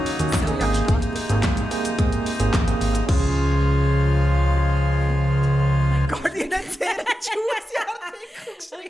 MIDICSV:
0, 0, Header, 1, 5, 480
1, 0, Start_track
1, 0, Key_signature, -5, "major"
1, 0, Tempo, 550459
1, 773, Time_signature, 4, 2, 24, 8
1, 7224, End_track
2, 0, Start_track
2, 0, Title_t, "Tine electric piano"
2, 0, Program_c, 0, 4
2, 170, Note_on_c, 0, 61, 86
2, 170, Note_on_c, 0, 63, 78
2, 174, Note_on_c, 0, 66, 96
2, 350, Note_off_c, 0, 61, 0
2, 350, Note_off_c, 0, 63, 0
2, 352, Note_off_c, 0, 66, 0
2, 410, Note_on_c, 0, 61, 83
2, 413, Note_on_c, 0, 63, 82
2, 415, Note_on_c, 0, 68, 101
2, 523, Note_off_c, 0, 68, 0
2, 529, Note_on_c, 0, 58, 92
2, 532, Note_off_c, 0, 61, 0
2, 532, Note_on_c, 0, 60, 82
2, 533, Note_off_c, 0, 63, 0
2, 534, Note_on_c, 0, 68, 95
2, 1011, Note_off_c, 0, 58, 0
2, 1013, Note_off_c, 0, 60, 0
2, 1014, Note_off_c, 0, 68, 0
2, 1130, Note_on_c, 0, 58, 88
2, 1132, Note_on_c, 0, 60, 78
2, 1134, Note_on_c, 0, 68, 98
2, 1399, Note_off_c, 0, 58, 0
2, 1400, Note_off_c, 0, 60, 0
2, 1401, Note_off_c, 0, 68, 0
2, 1490, Note_on_c, 0, 58, 87
2, 1491, Note_on_c, 0, 60, 77
2, 1493, Note_on_c, 0, 68, 94
2, 1670, Note_off_c, 0, 58, 0
2, 1671, Note_off_c, 0, 60, 0
2, 1672, Note_off_c, 0, 68, 0
2, 1731, Note_on_c, 0, 58, 87
2, 1734, Note_on_c, 0, 60, 80
2, 1735, Note_on_c, 0, 68, 100
2, 1999, Note_off_c, 0, 58, 0
2, 2001, Note_off_c, 0, 60, 0
2, 2001, Note_off_c, 0, 68, 0
2, 2089, Note_on_c, 0, 58, 84
2, 2092, Note_on_c, 0, 60, 80
2, 2095, Note_on_c, 0, 68, 97
2, 2269, Note_off_c, 0, 58, 0
2, 2271, Note_off_c, 0, 60, 0
2, 2272, Note_off_c, 0, 68, 0
2, 2329, Note_on_c, 0, 58, 85
2, 2331, Note_on_c, 0, 60, 79
2, 2333, Note_on_c, 0, 68, 92
2, 2598, Note_off_c, 0, 58, 0
2, 2600, Note_off_c, 0, 60, 0
2, 2601, Note_off_c, 0, 68, 0
2, 2671, Note_on_c, 0, 61, 84
2, 2689, Note_on_c, 0, 65, 79
2, 2706, Note_on_c, 0, 68, 90
2, 5875, Note_off_c, 0, 61, 0
2, 5884, Note_off_c, 0, 65, 0
2, 5893, Note_off_c, 0, 68, 0
2, 7224, End_track
3, 0, Start_track
3, 0, Title_t, "Accordion"
3, 0, Program_c, 1, 21
3, 0, Note_on_c, 1, 49, 85
3, 0, Note_on_c, 1, 54, 76
3, 0, Note_on_c, 1, 58, 73
3, 0, Note_on_c, 1, 63, 90
3, 515, Note_off_c, 1, 54, 0
3, 516, Note_off_c, 1, 49, 0
3, 534, Note_on_c, 1, 48, 81
3, 534, Note_on_c, 1, 56, 75
3, 2657, Note_off_c, 1, 63, 0
3, 2659, Note_off_c, 1, 58, 0
3, 2672, Note_off_c, 1, 48, 0
3, 2672, Note_off_c, 1, 56, 0
3, 2692, Note_on_c, 1, 65, 88
3, 2694, Note_on_c, 1, 49, 82
3, 2694, Note_on_c, 1, 53, 76
3, 2695, Note_on_c, 1, 56, 75
3, 5276, Note_off_c, 1, 49, 0
3, 5276, Note_off_c, 1, 65, 0
3, 5277, Note_off_c, 1, 53, 0
3, 5277, Note_off_c, 1, 56, 0
3, 7224, End_track
4, 0, Start_track
4, 0, Title_t, "Analog synth bass"
4, 0, Program_c, 2, 38
4, 171, Note_on_c, 2, 39, 89
4, 265, Note_off_c, 2, 39, 0
4, 290, Note_on_c, 2, 39, 96
4, 477, Note_off_c, 2, 39, 0
4, 531, Note_on_c, 2, 32, 96
4, 717, Note_off_c, 2, 32, 0
4, 771, Note_on_c, 2, 32, 110
4, 865, Note_off_c, 2, 32, 0
4, 1130, Note_on_c, 2, 32, 88
4, 1253, Note_on_c, 2, 44, 94
4, 1266, Note_off_c, 2, 32, 0
4, 1438, Note_off_c, 2, 44, 0
4, 1733, Note_on_c, 2, 44, 103
4, 1918, Note_off_c, 2, 44, 0
4, 2092, Note_on_c, 2, 32, 88
4, 2185, Note_off_c, 2, 32, 0
4, 2211, Note_on_c, 2, 32, 97
4, 2398, Note_off_c, 2, 32, 0
4, 2453, Note_on_c, 2, 32, 94
4, 2638, Note_off_c, 2, 32, 0
4, 2692, Note_on_c, 2, 37, 104
4, 5275, Note_off_c, 2, 37, 0
4, 7224, End_track
5, 0, Start_track
5, 0, Title_t, "Drums"
5, 53, Note_on_c, 9, 46, 78
5, 53, Note_on_c, 9, 82, 55
5, 141, Note_off_c, 9, 46, 0
5, 141, Note_off_c, 9, 82, 0
5, 170, Note_on_c, 9, 42, 58
5, 170, Note_on_c, 9, 82, 83
5, 257, Note_off_c, 9, 42, 0
5, 257, Note_off_c, 9, 82, 0
5, 291, Note_on_c, 9, 36, 113
5, 291, Note_on_c, 9, 39, 124
5, 292, Note_on_c, 9, 42, 71
5, 292, Note_on_c, 9, 82, 70
5, 299, Note_on_c, 9, 38, 99
5, 378, Note_off_c, 9, 36, 0
5, 378, Note_off_c, 9, 39, 0
5, 379, Note_off_c, 9, 42, 0
5, 379, Note_off_c, 9, 82, 0
5, 386, Note_off_c, 9, 38, 0
5, 412, Note_on_c, 9, 42, 64
5, 412, Note_on_c, 9, 82, 65
5, 499, Note_off_c, 9, 42, 0
5, 499, Note_off_c, 9, 82, 0
5, 530, Note_on_c, 9, 46, 76
5, 530, Note_on_c, 9, 82, 57
5, 617, Note_off_c, 9, 46, 0
5, 617, Note_off_c, 9, 82, 0
5, 649, Note_on_c, 9, 42, 51
5, 649, Note_on_c, 9, 82, 76
5, 736, Note_off_c, 9, 42, 0
5, 736, Note_off_c, 9, 82, 0
5, 771, Note_on_c, 9, 36, 120
5, 771, Note_on_c, 9, 42, 70
5, 771, Note_on_c, 9, 82, 65
5, 858, Note_off_c, 9, 42, 0
5, 858, Note_off_c, 9, 82, 0
5, 859, Note_off_c, 9, 36, 0
5, 891, Note_on_c, 9, 42, 56
5, 891, Note_on_c, 9, 82, 55
5, 978, Note_off_c, 9, 42, 0
5, 978, Note_off_c, 9, 82, 0
5, 1009, Note_on_c, 9, 46, 77
5, 1009, Note_on_c, 9, 82, 54
5, 1096, Note_off_c, 9, 46, 0
5, 1096, Note_off_c, 9, 82, 0
5, 1129, Note_on_c, 9, 42, 53
5, 1129, Note_on_c, 9, 82, 78
5, 1216, Note_off_c, 9, 42, 0
5, 1216, Note_off_c, 9, 82, 0
5, 1248, Note_on_c, 9, 42, 76
5, 1248, Note_on_c, 9, 82, 68
5, 1249, Note_on_c, 9, 39, 108
5, 1253, Note_on_c, 9, 36, 112
5, 1257, Note_on_c, 9, 38, 84
5, 1335, Note_off_c, 9, 42, 0
5, 1335, Note_off_c, 9, 82, 0
5, 1336, Note_off_c, 9, 39, 0
5, 1340, Note_off_c, 9, 36, 0
5, 1344, Note_off_c, 9, 38, 0
5, 1370, Note_on_c, 9, 42, 53
5, 1370, Note_on_c, 9, 82, 53
5, 1458, Note_off_c, 9, 42, 0
5, 1458, Note_off_c, 9, 82, 0
5, 1493, Note_on_c, 9, 46, 79
5, 1493, Note_on_c, 9, 82, 54
5, 1580, Note_off_c, 9, 46, 0
5, 1580, Note_off_c, 9, 82, 0
5, 1613, Note_on_c, 9, 42, 65
5, 1613, Note_on_c, 9, 82, 94
5, 1700, Note_off_c, 9, 42, 0
5, 1700, Note_off_c, 9, 82, 0
5, 1731, Note_on_c, 9, 42, 65
5, 1731, Note_on_c, 9, 82, 64
5, 1732, Note_on_c, 9, 36, 102
5, 1819, Note_off_c, 9, 42, 0
5, 1819, Note_off_c, 9, 82, 0
5, 1820, Note_off_c, 9, 36, 0
5, 1853, Note_on_c, 9, 42, 53
5, 1853, Note_on_c, 9, 82, 55
5, 1940, Note_off_c, 9, 42, 0
5, 1940, Note_off_c, 9, 82, 0
5, 1973, Note_on_c, 9, 46, 78
5, 1973, Note_on_c, 9, 82, 56
5, 2061, Note_off_c, 9, 46, 0
5, 2061, Note_off_c, 9, 82, 0
5, 2090, Note_on_c, 9, 42, 59
5, 2090, Note_on_c, 9, 82, 84
5, 2177, Note_off_c, 9, 42, 0
5, 2177, Note_off_c, 9, 82, 0
5, 2211, Note_on_c, 9, 36, 120
5, 2212, Note_on_c, 9, 39, 127
5, 2213, Note_on_c, 9, 42, 68
5, 2213, Note_on_c, 9, 82, 74
5, 2220, Note_on_c, 9, 38, 104
5, 2298, Note_off_c, 9, 36, 0
5, 2299, Note_off_c, 9, 39, 0
5, 2300, Note_off_c, 9, 42, 0
5, 2300, Note_off_c, 9, 82, 0
5, 2307, Note_off_c, 9, 38, 0
5, 2334, Note_on_c, 9, 42, 65
5, 2334, Note_on_c, 9, 82, 64
5, 2421, Note_off_c, 9, 42, 0
5, 2421, Note_off_c, 9, 82, 0
5, 2452, Note_on_c, 9, 46, 75
5, 2452, Note_on_c, 9, 82, 52
5, 2540, Note_off_c, 9, 46, 0
5, 2540, Note_off_c, 9, 82, 0
5, 2571, Note_on_c, 9, 42, 51
5, 2571, Note_on_c, 9, 82, 76
5, 2658, Note_off_c, 9, 42, 0
5, 2658, Note_off_c, 9, 82, 0
5, 2692, Note_on_c, 9, 36, 105
5, 2692, Note_on_c, 9, 49, 86
5, 2779, Note_off_c, 9, 36, 0
5, 2779, Note_off_c, 9, 49, 0
5, 7224, End_track
0, 0, End_of_file